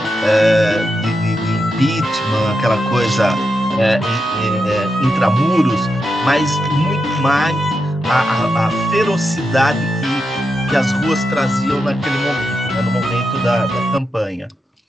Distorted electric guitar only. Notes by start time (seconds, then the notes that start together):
0.04 A2 E3 A3
0.38 A2 E3
0.71 A2 E3
1.03 A2 E3
1.37 A2 E3
1.71 A2 E3
2.04 C3 G3 C4
2.38 C3 G3
2.70 C3 G3
3.04 C3 G3
3.37 C3 G3
3.71 C3 G3
4.03 B2 F#3 B3
4.37 B2 F#3
4.70 B2 F#3
5.03 B2 F#3
5.37 B2 F#3
5.70 B2 F#3
6.02 G2 D3 G3
6.37 G2 D3
6.70 G2 D3
7.04 G2 D3
7.37 G2 D3
7.71 G2 D3
8.04 A2 E3 A3
8.38 A2 E3
8.71 A2 E3
9.04 A2 E3
9.38 A2 E3
9.71 A2 E3
10.04 C3 G3 C4
10.37 C3 G3
10.71 C3 G3
11.03 C3 G3
11.37 C3 G3
11.70 C3 G3
12.03 B2 F#3 B3
12.37 B2 F#3
12.70 B2 F#3
13.02 B2 F#3
13.35 B2 F#3
13.69 B2 F#3